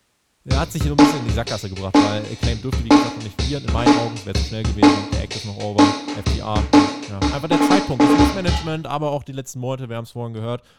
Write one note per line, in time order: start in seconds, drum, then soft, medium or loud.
0.51 kick loud
0.51 closed hi-hat medium
0.51 tambourine medium
0.81 kick medium
0.81 closed hi-hat medium
0.98 snare loud
0.98 closed hi-hat medium
0.98 tambourine medium
1.29 kick medium
1.29 closed hi-hat medium
1.47 closed hi-hat medium
1.47 tambourine medium
1.76 closed hi-hat medium
1.94 snare medium
1.94 closed hi-hat medium
1.94 tambourine medium
2.24 open hi-hat soft
2.43 kick medium
2.43 closed hi-hat medium
2.43 tambourine medium
2.72 kick medium
2.72 closed hi-hat medium
2.91 snare loud
2.91 closed hi-hat medium
2.91 tambourine medium
3.06 closed hi-hat medium
3.20 closed hi-hat medium
3.39 kick medium
3.39 closed hi-hat medium
3.39 tambourine medium
3.68 kick medium
3.68 closed hi-hat medium
3.77 snare soft
3.86 snare medium
3.86 closed hi-hat medium
3.86 tambourine medium
4.16 closed hi-hat medium
4.35 kick medium
4.35 closed hi-hat medium
4.35 tambourine medium
4.65 kick medium
4.65 closed hi-hat medium
4.83 snare loud
4.83 closed hi-hat medium
4.83 tambourine medium
5.12 kick medium
5.12 closed hi-hat medium
5.31 closed hi-hat medium
5.31 tambourine medium
5.60 closed hi-hat medium
5.78 snare medium
5.78 closed hi-hat medium
5.78 tambourine medium
6.08 snare soft
6.08 closed hi-hat medium
6.26 kick loud
6.26 closed hi-hat medium
6.26 tambourine medium
6.55 kick medium
6.55 snare soft
6.55 closed hi-hat medium
6.73 snare loud
6.73 closed hi-hat medium
6.73 tambourine medium
6.88 closed hi-hat medium
7.03 closed hi-hat medium
7.22 kick medium
7.22 snare medium
7.22 tambourine medium
7.51 snare medium
7.61 snare medium
7.70 snare medium
7.70 tambourine medium
8.00 snare medium
8.09 snare medium
8.18 kick loud
8.18 snare medium
8.18 tambourine medium
8.47 kick medium
8.47 crash medium
8.47 tambourine medium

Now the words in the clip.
er hat sich so ein bisschen in die Sackgasse gebracht, weil Acclaim dürfte, wie gesagt, noch nicht verlieren. In meinen Augen, es wäre zu schnell gewesen. Der Act ist noch over. FTA, hm, ja. Einfach der Zeitpunkt, das Missmanagement, aber auch die letzten Monate, wir haben es vorhin gehört,